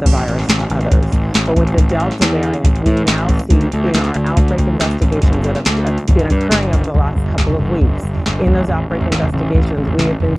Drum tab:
CC |x---------------|----------------|----------------|----------------|
HH |-xx-xxxxxxx-xxxx|xxxxx-xxxxxxxxxx|xxx-xxxxxxx-xxxx|xxxxx-xxxxxxxxxx|
SD |---ooo------o---|---oo-------o---|----oo------o---|---ooo------o---|
T2 |----------------|----------------|----------------|----------------|
FT |----------------|----------------|----------------|----------------|
BD |o-------o-o---o-|o-------o-o---o-|o-------o-o---o-|o-------o-o---o-|

CC |----------------|----------------|
HH |----------------|----------------|
SD |----o-------o---|----o-------o---|
T2 |-----oo---------|-----oo-----o-o-|
FT |o--o-o--o--o--o-|o--o-o--o--o--o-|
BD |o-o-o---o-----o-|--------o-------|